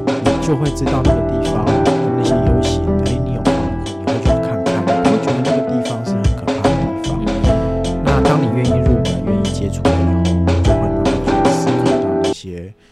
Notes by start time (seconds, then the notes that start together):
Already playing: E3 D4 G4 E5 G5
0.07 snare
0.25 E1 E3, snare, closed hi-hat, shaker
0.47 E4
0.66 E1, closed hi-hat
0.86 snare
1.05 E3 D4 G4 E5, kick, closed hi-hat
1.45 E3, closed hi-hat
1.66 D1 E3 D4 G4 G5, snare
1.85 E3, snare, closed hi-hat, shaker
2.07 B2
2.22 E1 E3 B3 D4, closed hi-hat
2.27 G4 E5
2.47 B3, kick
2.65 closed hi-hat
2.87 G3
3.06 closed hi-hat
3.45 E3, snare, closed hi-hat, shaker
3.67 E4
3.86 closed hi-hat
4.07 snare
4.25 E3 C4 A4 E5, kick, closed hi-hat
4.66 F3, snare, closed hi-hat
4.87 C4 A4 F5, snare
5.05 E3, snare, closed hi-hat, shaker
5.27 B2, snare
5.45 B3 A4, snare, closed hi-hat
5.50 E5
5.67 B3
5.85 closed hi-hat
6.06 G3
6.24 kick, closed hi-hat
6.48 snare
6.64 F1 E3, snare, closed hi-hat, shaker
6.87 E4
7.04 F1, closed hi-hat
7.27 snare
7.44 E3 C4 A4, kick, closed hi-hat
7.48 E5
7.84 F3, closed hi-hat
8.07 C2 C4 A4, snare
8.25 E3, snare, closed hi-hat, shaker
8.47 B2
8.65 F1 B3 A4, closed hi-hat
8.71 E5
8.86 B3, kick
9.05 closed hi-hat
9.27 G3
9.45 closed hi-hat
9.85 F2 E3, snare, closed hi-hat, shaker
10.07 E4
10.25 closed hi-hat
10.47 snare
10.65 E1 E3 D4 G4, kick, closed hi-hat
10.69 E5
11.05 E3, snare, closed hi-hat
11.27 E3 D4 G4 G5, snare
11.45 E3, snare, closed hi-hat, shaker
11.67 B2, snare
11.83 E3 B3 D4, snare, closed hi-hat
11.88 G4 E5
12.07 B3
12.24 closed hi-hat